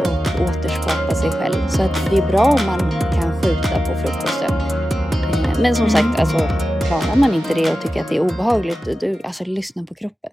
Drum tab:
HH |x-----x-----x-----x-x-x-x-----x-----x-----x-----|x-----o-----x-----x-x-x-x-----x-----x-----x-----|x-----x-----x-----x-x-x-x-----x-----x-----x-----|x-----x-----x-----x-----x-----x-----x-----x-----|
CP |------x-----------------x-----------------------|------x-----------------x-----------------------|------x-----------------x-----------------------|------------------------x-----------------------|
SD |------------------------------------------------|---------r--------------------------------------|------------------------------------------------|---r-----r--------------------------------------|
BD |o-----o--o--------------------o-----------o-----|o--------o--------------------o-----o--o--------|o-----o--o--------------------o-----------o-----|o-----o--o--------------------o-----o--o--------|

HH |x-----x-----x-----x-x-x-x-----x-----x-----x-----|x-----x-----x-----x-x-x-x-----x-----x-----x-----|
CP |------x-----------------x-----------------------|------x-----------------x-----------------------|
SD |------------------------------------------------|------------------------------------------------|
BD |o-----o--o--------------------o-----------o-----|o--------o--------------------o-----o--o--------|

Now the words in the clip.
och återskapa sig själv. Så att det är bra om man kan skjuta på frukosten. Men som Mm. sagt, alltså, klarar man inte det och tycker att det är obehagligt, du, alltså lyssna på kroppen.